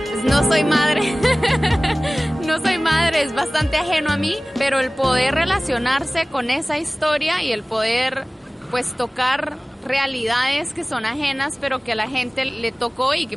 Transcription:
Already playing: D#3 G#3 A#3 C4 G#4 G5 A#5 C6
0.06 closed hi-hat
0.27 C2 D#3 G#3 A#3 C4 G5, kick, closed hi-hat
0.54 closed hi-hat
0.75 snare, closed hi-hat
1.02 closed hi-hat
1.23 D#2, closed hi-hat
1.48 D#2, closed hi-hat
1.69 D#3 A#3 C#4 A#4 D#5 G5 A#5, kick, closed hi-hat
1.95 closed hi-hat
2.17 D#2, closed hi-hat
2.43 closed hi-hat
2.65 G#4, snare, closed hi-hat
2.91 D#2, closed hi-hat
3.13 closed hi-hat
3.39 A#4, closed hi-hat
3.61 C#5, kick, closed hi-hat
3.86 closed hi-hat
4.08 G2, closed hi-hat
4.34 closed hi-hat
4.56 snare, closed hi-hat
4.82 closed hi-hat
5.03 C#2 C#3 F3 G#3 C4 F4 C5 F5 G#5, closed hi-hat
5.29 C#2, closed hi-hat
5.49 C#3 F3 G#3 C4 F4 C5, kick, closed hi-hat
5.77 closed hi-hat
5.99 C#2, closed hi-hat
6.23 C#5, closed hi-hat
6.46 D#5, snare, closed hi-hat
6.71 C#2, closed hi-hat
6.94 closed hi-hat
7.19 closed hi-hat
7.41 F5, kick, closed hi-hat
7.67 closed hi-hat
7.88 F2 C#3 F3 G#3 C4 F4, kick, closed hi-hat
8.15 closed hi-hat
8.38 snare, closed hi-hat
8.63 closed hi-hat
8.84 G#1, closed hi-hat
9.10 C#2, closed hi-hat

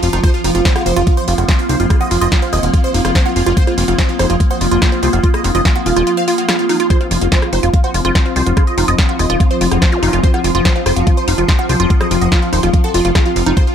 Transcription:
Already playing: F3 C4 F4 F5 A5
0.03 F1 F4, open hi-hat
0.13 F1 D#4 F4, closed hi-hat
0.24 A#3 F4 C5, kick, cross-stick, closed hi-hat
0.34 F4, closed hi-hat
0.43 F1 D#4 F4 C6, open hi-hat
0.55 F1 F4, closed hi-hat
0.65 C5, kick, snare, closed hi-hat
0.76 F4 F#5, cross-stick, closed hi-hat
0.86 F1 F4 C5, open hi-hat
0.96 F1 F4, closed hi-hat
1.07 F4, kick, closed hi-hat
1.17 C5, closed hi-hat
1.28 F1 F4, open hi-hat
1.38 F1 F4 F#5, cross-stick, closed hi-hat
1.49 F4 C5, kick, snare, closed hi-hat
1.59 F4, closed hi-hat
1.69 C2 D#4 C5, open hi-hat
1.80 F1 F4, closed hi-hat
1.90 F4, kick, cross-stick, closed hi-hat
2.01 D#5 F#5, closed hi-hat
2.11 F1 F4, open hi-hat
2.21 F1 F4 D#5, closed hi-hat
2.32 F4, kick, snare, closed hi-hat
2.42 F4 C5, closed hi-hat
2.53 D#1 F4 D#5, cross-stick, open hi-hat
2.63 D#1 F4 F#5, closed hi-hat
2.73 F4, kick, closed hi-hat
2.84 C5, closed hi-hat
2.94 F1 D#4 F4, open hi-hat
3.05 F1 F4, cross-stick, closed hi-hat
3.15 C5, kick, snare, closed hi-hat
3.26 F4 F#5, closed hi-hat
3.36 F1 F4, open hi-hat
3.46 F1 F4, closed hi-hat
3.57 F4 C5, kick, closed hi-hat
3.67 F4 C5, cross-stick, closed hi-hat
3.77 F1 F4 D#6, open hi-hat
3.88 F1 F4 F#5, closed hi-hat
3.98 F4 C5, kick, snare, closed hi-hat
4.09 F4, closed hi-hat
4.19 F1 D#4 C5, cross-stick, open hi-hat
4.30 F1 F4, closed hi-hat
4.40 F4, kick, closed hi-hat
4.51 C5 F#5, closed hi-hat
4.61 F1 F4, open hi-hat
4.71 F1 F4, closed hi-hat
4.82 C5, kick, cross-stick, snare, closed hi-hat
4.92 F4 C5, closed hi-hat
5.03 C2 F4 C5, open hi-hat
5.13 F1 F4 F#5, closed hi-hat
5.23 F4, kick, closed hi-hat
5.34 D#5, cross-stick, closed hi-hat
5.44 F1 D#4 F4, open hi-hat
5.55 F1 F4 D#5, closed hi-hat
5.65 F4, kick, snare, closed hi-hat
5.76 F4 F#5, closed hi-hat
5.86 D#1 F4 F5, open hi-hat
5.96 D#1 F4, cross-stick, closed hi-hat
6.07 F4, closed hi-hat
6.17 C5 F5, closed hi-hat
6.28 F4, open hi-hat
6.38 F4 F#5, closed hi-hat
6.48 F4 F5, cross-stick, snare, closed hi-hat
6.59 F4, closed hi-hat
6.69 D#4 F4, open hi-hat
6.80 F4, closed hi-hat
6.90 F3 F4 C5, kick, cross-stick, closed hi-hat
7.01 F4 C5, closed hi-hat
7.10 F1 F4 C6, open hi-hat
7.21 F1 F4 F#5, closed hi-hat
7.32 F4 C5, kick, snare, closed hi-hat
7.42 F4, cross-stick, closed hi-hat
7.53 F1 D#4 C5, open hi-hat
7.63 F1 F4, closed hi-hat
7.74 F4, kick, closed hi-hat
7.84 C5 F#5, closed hi-hat
7.94 F1 F4, open hi-hat
8.05 F1 F4, cross-stick, closed hi-hat
8.15 F4 C5, kick, snare, closed hi-hat
8.26 F4 C5, closed hi-hat
8.36 C2 F4 C5, open hi-hat
8.46 F1 F4 F#5, closed hi-hat
8.57 F4, kick, cross-stick, closed hi-hat
8.67 D#5, closed hi-hat
8.78 F1 D#4 F4, open hi-hat
8.88 F1 F4 D#5, closed hi-hat
8.98 F4, kick, snare, closed hi-hat
9.09 F4 F#5, closed hi-hat
9.19 D#1 F4 D#5, cross-stick, open hi-hat
9.30 D#1 F4, closed hi-hat
9.40 F4, kick, closed hi-hat
9.51 C5, closed hi-hat
9.61 F1 F4, open hi-hat
9.71 F1 F4 F#5, cross-stick, closed hi-hat
9.82 F4 C5, kick, snare, closed hi-hat
9.92 F4, closed hi-hat, zap
10.03 F1 D#4 F4, open hi-hat
10.13 F1 F4, closed hi-hat
10.24 C5, kick, closed hi-hat
10.34 F4 F#5, cross-stick, closed hi-hat
10.44 F1 F4 A5, open hi-hat
10.55 F1 F4, closed hi-hat
10.65 F4 C5, kick, snare, closed hi-hat
10.76 F4 C5, closed hi-hat
10.86 F1 F4 C5, cross-stick, open hi-hat
10.96 F1 F4 F#5, closed hi-hat
11.07 F4, kick, closed hi-hat
11.17 C5, closed hi-hat
11.28 F1 D#4 F4, open hi-hat
11.38 F1 F4, closed hi-hat
11.49 C5, kick, cross-stick, snare, closed hi-hat
11.59 F4 F#5, closed hi-hat
11.69 C2 F4 C5, open hi-hat
11.80 F1 F4, closed hi-hat
11.90 F4, kick, closed hi-hat
12.01 C5 D#5, cross-stick, closed hi-hat
12.11 F1 F4, open hi-hat
12.21 F1 D#5 F#5, closed hi-hat
12.32 F4, kick, snare, closed hi-hat
12.42 F4, closed hi-hat
12.53 D#1 D#4 C5, open hi-hat
12.63 D#1 F4, cross-stick, closed hi-hat
12.74 F4, kick, closed hi-hat
12.84 A4 F#5, closed hi-hat
12.94 F1 F4, open hi-hat
13.05 F1 F4, closed hi-hat
13.15 F4, kick, cross-stick, snare, closed hi-hat
13.26 F4 F5, closed hi-hat
13.36 F1 F4, open hi-hat
13.46 F1 D#4 F4, closed hi-hat
13.57 F4 C5, kick, cross-stick, closed hi-hat
13.67 F4, closed hi-hat

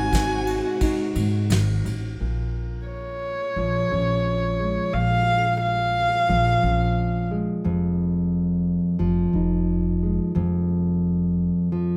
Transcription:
Already playing: G#1 G#2 C3 G#3 C4 D#4 F#4 G#5
0.13 kick, snare, ride
0.47 ride
0.81 D#4, kick, ride
1.15 G#2, ride
1.50 G#1, snare, ride
1.85 A1, ride
2.20 A#1 A#2
2.87 C#5
3.56 A#1 F3
3.92 A#1 C#4
4.60 G#3
4.93 A#1 A#2 F5
5.62 F5
6.29 A#1 F3
6.63 A#1 C#4
7.31 G#3
7.64 F1 F2
8.99 F1 F3
9.33 F1 D#4
10.03 G#3
10.35 F1 F2
11.72 F3

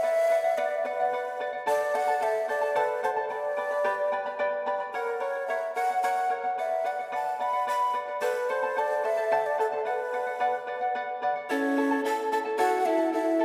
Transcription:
Already playing: E5
0.03 B4 D5 F#5
0.30 B4 D5 F#5
0.44 D5 F#5
0.58 B4 D5 F#5
0.85 B4 D5 F#5
1.00 D5 F#5
1.13 B4 D5 F#5
1.40 B4 D5 F#5
1.53 D5 F#5
1.66 A4 C5 D5 F#5 A5
1.94 A4 C5 F#5 A5
2.08 A4 C5 A5
2.21 A4 C5 E5 F#5 A5
2.48 A4 C5 D5 F#5 A5
2.61 A4 C5 A5
2.75 A4 B4 C5 D5 F#5 A5
3.03 A4 C5 F#5 A5
3.16 A4 C5 A5
3.30 B4 D5 G5 B5
3.57 B4 D5 G5 B5
3.71 B4 D5 B5
3.84 G4 B4 D5 G5 B5
4.12 B4 D5 G5 B5
4.26 B4 D5 B5
4.39 B4 D5 G5 B5
4.66 B4 D5 G5 B5
4.80 B4 D5 B5
4.94 A#4 C#5 F#5
5.21 A#4 C#5 F#5
5.35 C#5 F#5
5.48 A#4 C#5 E5 F#5
5.75 A#4 C#5 F#5
5.90 C#5 F#5
6.03 A#4 C#5 F#5
6.30 A#4 C#5 F#5
6.44 C#5 F#5
6.58 B4 D5 E5 F#5
6.84 B4 D5 F#5
6.99 D5 F#5
7.12 B4 D5 F#5 A5
7.40 B4 D5 F#5 B5
7.53 D5 F#5
7.67 B4 D5 F#5 B5
7.93 B4 D5 F#5
8.08 D5 F#5
8.21 A4 B4 C5 D5 F#5 A5
8.49 A4 C5 F#5 A5
8.63 A4 C5 A5
8.76 A4 C5 D5 F#5 A5
9.03 A4 C5 E5 F#5 A5
9.17 A4 C5 A5
9.31 A4 C5 D5 F#5 A5
9.46 D5
9.58 A4 C5 F#5 A5
9.72 A4 C5 A5
9.85 B4 D5 F#5
10.12 B4 D5 F#5
10.27 D5 F#5
10.40 B4 D5 F#5
10.67 B4 D5 F#5
10.81 D5 F#5
10.95 B4 D5 F#5
11.22 B4 D5 F#5
11.36 D5 F#5
11.49 C#4 E4 A4 C#5 E5 A5
11.77 E4 A4 E5 A5
11.91 E4 A4 A5
12.04 E4 A4 E5 A5
12.32 E4 A4 E5 A5
12.45 E4 A4 A5
12.58 E4 F#4 A4 C#5 E5 F#5 A5
12.85 E4 A4 E5 A5
12.98 E4 A4 A5
13.12 E4 A4 E5 A5
13.39 E4 A4 E5 A5

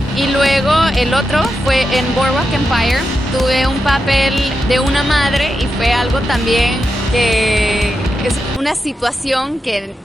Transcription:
0.08 C1 C2 G2
0.20 C1 C2 G2 C3
0.45 C1 C2 G2, snare, crash
0.58 C1 C2 G2
0.70 C1 C2 G2
0.82 C1 C2 G2
0.94 C1 C2 G2, kick, crash
1.05 C1 C2 G2
1.18 C1 C2 G2
1.30 C1 C2 G2
1.42 D#1 D#2 A#2, snare, crash
1.54 C1 C2 G2
1.65 G1 G2 D3 G3, kick
1.90 C1 C2 G2, snare
2.03 F1 F2 C3
2.15 C1 C2 G2 C3, high tom
2.40 A#1 A#2 F3 A#3, mid tom
2.54 mid tom
2.65 D#1 D#2 A#2 D#3, floor tom
2.78 floor tom
2.89 C1 C2 G2 C3 G3, kick, crash, china
2.93 D#4
3.14 C1 C2 G2, kick
3.27 C2 G2
3.39 C2 G2, kick, snare, china
3.64 C1 C2 G2 C3 G3 D#4, kick
3.76 C2 G2
3.88 A#1 C2 G2, kick, china
4.13 C2 G2, kick
4.26 C2 G2
4.37 C1 C2 G2 C3, kick, snare, china
4.62 A#1 C2 G2, kick
4.76 C2 G2
4.86 C1 C2 G2 C3 G3 D#4, kick, china
5.11 C1 C2 G2, kick
5.24 C2 G2
5.36 C1 C2 G2, kick, snare, china
5.60 D#1 C2 G2 C3 G3 D#4, kick
5.72 C2 G2
5.85 C1 C2 G2, kick, china
6.10 D1 C2 G2, kick
6.24 C2 G2
6.34 D#1 D#2 A#2 D#3, kick, snare, china
6.58 D1 D#2 A#2, kick
6.73 D#2 A#2
6.83 C1 C2 G2 C3 G3 D#4, kick, crash, china
7.07 C1 C2 G2, kick
7.21 C2 G2
7.32 C2 G2, kick, snare, china
7.56 C1 C2 G2 C3 G3 D#4, kick
7.69 C2 G2
7.81 A#1 C2 G2, kick, china
8.05 C2 G2, kick
8.19 C2 G2
8.29 C1 C2 G2 C3, kick, snare, china

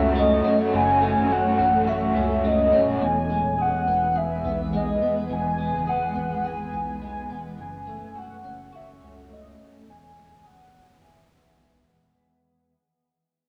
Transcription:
Already playing: C#2 F#2 F#3 A3 C#4 F#4 A4 C#5 E5
0.15 F#3 A3 C#4 F#4 D#5
0.43 A3 C#4 F#4
0.47 F#3
0.72 F#1 F#2 C#3 F#3 A3 C#4 F#4 G#5
1.00 A3 C#4 F#4
1.04 F#3
1.16 G#1
1.29 F#3 A3 C#4 F#4 F#5
1.33 F#4
1.58 A1 F#3 A3 C#4 F#4
1.86 F#2 C#3 F#3 A3 C#4 F#4 E5
2.15 C#2 F#3 A3 C#4 F#4
2.43 F#3 A3 C#4 F#4 D#5
2.72 D#1 F#3 A3 C#4 F#4
3.01 E1 E2 E3 G#3 B3 G#4 B4 G#5
3.30 G#3
3.45 D#1
3.58 G#4 F#5
3.87 E1 B3
4.16 G#4 E5
4.45 B1 B3
4.73 G#3 D#5
5.02 B3
5.30 E1 E2 G#5
5.59 G#3
5.73 F#1
5.87 G#4 F#5
6.15 G#1 B3
6.45 G#4 G#5
6.73 B1 B3
7.02 G#3 G#5
7.30 E1 B3
7.58 F#1 F#2 F#3 A3 C#4 A4 C#5 G#5
7.87 A3
8.01 E1
8.15 F#4 F#5
8.44 F#1 C#4
8.73 F#4 E5
9.01 C#2 C#4
9.30 A3 D#5
9.58 C#4
9.87 E1 E2 D#3 E3 B3 G#4 B4 G#5
10.16 G#3
10.30 F#1
10.44 G#4 F#5
10.73 G#1 B3
11.02 G#4 E5
11.30 B1 B3
11.59 G#3
11.87 D#1 B3

